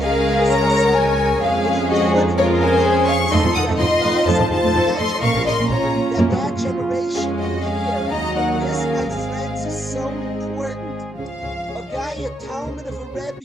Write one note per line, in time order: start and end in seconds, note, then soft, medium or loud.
0.00 1.38 C#2 medium
0.00 0.93 G#3 loud
0.00 0.94 C#4 loud
0.00 0.48 G#4 loud
0.00 1.39 A#4 loud
0.00 0.48 F5 loud
0.49 0.95 C#5 loud
0.49 0.95 A#5 loud
0.95 1.41 G#3 medium
0.95 1.41 C#4 medium
0.95 1.42 C#5 loud
0.95 1.42 G#5 loud
1.42 3.30 F2 loud
1.42 2.36 G#3 medium
1.42 2.36 C#4 loud
1.42 1.89 G#4 loud
1.42 1.91 G#4 loud
1.42 1.90 F5 loud
1.90 2.15 F#4 loud
1.90 2.37 G#4 loud
1.90 2.14 D#5 loud
2.14 2.24 D#4 loud
2.14 2.22 C5 loud
2.38 3.30 G#3 loud
2.38 3.29 C#4 loud
2.38 2.61 F4 loud
2.38 2.84 A#4 loud
2.38 2.46 C#5 loud
2.61 3.08 C5 loud
2.61 3.07 G#5 loud
2.85 3.31 G#4 loud
3.08 3.17 F5 loud
3.08 3.31 C#6 loud
3.31 3.36 F2 loud
3.31 3.36 A3 loud
3.31 5.19 D#4 medium
3.31 3.79 A4 loud
3.31 3.40 D#5 loud
3.31 3.54 C6 loud
3.43 3.48 F2 medium
3.43 3.48 F3 medium
3.55 3.60 F2 medium
3.55 3.60 D#3 medium
3.55 3.63 F#5 loud
3.55 3.63 D#6 loud
3.67 3.72 F2 loud
3.67 3.73 A3 loud
3.78 3.84 F2 medium
3.78 3.84 F3 medium
3.78 4.73 F4 loud
3.78 4.25 D#5 loud
3.78 4.26 C6 loud
3.91 3.96 F2 medium
3.91 3.96 D#3 medium
4.03 4.07 F2 loud
4.03 4.08 A3 loud
4.27 4.31 F2 loud
4.27 4.32 A3 loud
4.27 4.48 C5 loud
4.27 4.51 A5 loud
4.39 4.43 F2 medium
4.39 4.44 F3 medium
4.50 4.55 F2 medium
4.50 4.56 D#3 medium
4.50 4.97 C5 loud
4.50 4.98 A5 loud
4.62 4.67 F2 loud
4.62 4.68 A3 loud
4.75 4.80 F2 medium
4.75 4.79 F3 medium
4.75 5.23 A4 loud
4.87 4.92 F2 medium
4.87 4.92 D#3 medium
4.97 5.03 F2 loud
4.97 5.04 A3 medium
4.97 5.22 D#5 loud
4.97 5.22 C6 loud
5.22 5.27 A#1 loud
5.22 5.28 A#3 medium
5.22 7.11 C#4 medium
5.22 5.70 A#4 medium
5.22 5.46 F5 loud
5.22 5.46 C#6 loud
5.35 5.39 A#1 medium
5.35 5.40 F3 medium
5.46 5.51 A#1 medium
5.46 5.51 C#3 medium
5.46 5.54 D#5 loud
5.46 5.69 C6 loud
5.58 5.63 A#1 loud
5.58 5.64 A#3 loud
5.70 5.75 A#1 medium
5.70 5.76 F3 medium
5.70 7.59 F4 loud
5.70 6.17 C#5 loud
5.70 6.17 A#5 loud
5.82 5.87 A#1 medium
5.82 5.87 C#3 medium
5.94 5.99 A#1 medium
5.94 5.99 A#3 loud
6.18 6.22 F#2 loud
6.18 6.23 A#3 loud
6.29 6.34 F#2 medium
6.29 6.36 F#3 medium
6.42 6.47 F#2 medium
6.42 6.48 C#3 medium
6.54 6.59 F#2 medium
6.54 6.60 A#3 medium
6.66 6.71 F#2 medium
6.66 6.72 F#3 medium
6.78 6.83 F#2 medium
6.78 6.83 C#3 medium
6.90 6.95 F#2 medium
6.90 6.95 A#3 medium
7.14 8.07 F2 medium
7.14 7.60 G#3 medium
7.14 7.59 C#4 medium
7.14 7.22 G#4 medium
7.14 7.23 F5 loud
7.38 7.63 F#4 medium
7.38 7.62 D#5 loud
7.63 8.11 G#3 medium
7.63 8.11 C#4 medium
7.63 8.11 G#4 medium
7.63 8.12 G#4 medium
7.63 8.12 F5 loud
8.11 9.12 D#2 medium
8.11 9.12 F#3 medium
8.11 8.61 D#4 medium
8.11 8.60 F#4 medium
8.11 8.35 D#5 medium
8.11 8.36 A#5 loud
8.36 8.61 A#4 medium
8.36 8.60 F#5 medium
8.61 9.12 C#4 medium
8.61 9.11 G#4 medium
8.61 9.12 A#4 medium
8.61 9.10 F5 loud
9.11 10.94 G#1 medium
9.11 9.63 G#3 medium
9.11 9.63 C4 medium
9.11 9.59 G#4 medium
9.11 9.63 G#4 medium
9.11 9.62 F5 medium
9.64 10.95 G#3 medium
9.64 10.95 C4 medium
9.64 9.72 D#4 medium
9.64 10.91 G#4 medium
9.64 10.93 D#5 medium
9.90 10.16 C#4 medium
10.16 10.66 D#4 medium
10.67 11.18 G#4 medium
11.17 11.25 C#2 soft
11.17 11.88 F3 medium
11.17 11.26 C#4 soft
11.17 11.26 G#4 soft
11.17 11.26 C#5 soft
11.17 11.88 F5 medium
11.43 11.51 C#2 soft
11.43 11.51 C#4 soft
11.43 11.51 G#4 soft
11.43 11.51 C#5 soft
11.68 11.76 C#2 soft
11.68 11.76 C#4 soft
11.68 11.76 G#4 soft
11.68 11.77 C#5 soft
11.92 12.00 C#2 soft
11.92 12.16 D#3 medium
11.92 12.01 C#4 soft
11.92 12.01 G#4 soft
11.92 12.00 C#5 soft
11.92 12.16 D#5 medium
12.16 12.25 C#2 soft
12.16 12.40 C#3 medium
12.16 12.25 C#4 medium
12.16 12.25 G#4 soft
12.16 12.40 C#5 medium
12.16 12.25 C#5 medium
12.40 12.49 C#2 soft
12.40 12.65 A#2 medium
12.40 12.50 C#4 soft
12.40 12.50 G#4 soft
12.40 12.65 A#4 medium
12.40 12.48 C#5 soft
12.65 12.73 C#2 medium
12.65 13.13 C3 medium
12.65 12.74 C#4 soft
12.65 12.74 G#4 soft
12.65 13.13 C5 medium
12.65 12.73 C#5 soft
12.89 12.97 C#2 medium
12.89 12.98 C#4 soft
12.89 12.98 G#4 soft
12.89 12.97 C#5 soft
13.12 13.21 A#1 medium
13.12 13.41 C#3 medium
13.12 13.22 C#4 soft
13.12 13.22 F#4 soft
13.12 13.20 C#5 soft
13.12 13.41 C#5 medium
13.36 13.41 A#1 medium
13.36 13.41 C#4 medium
13.36 13.41 F#4 soft
13.36 13.41 C#5 soft